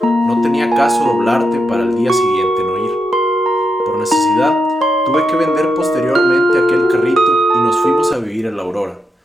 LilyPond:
\new Staff \with { instrumentName = "Handbells" } { \time 6/8 \key ges \lydian \tempo 4. = 59 << { bes''4 aes''8 bes''4. | des'''4. c'''4. | bes''4 c'''8 des'''4. | f'''4. ees'''4. | } \\ { bes8 f'8 bes'8 f'8 bes'8 f'8 | ges'8 bes'8 aes'8 bes'8 bes''8 bes'8 | ees'8 ees''8 des''8 ees''8 bes'8 ees''8 | f'8 a'8 ges'8 a'8 a''8 a'8 | } >> }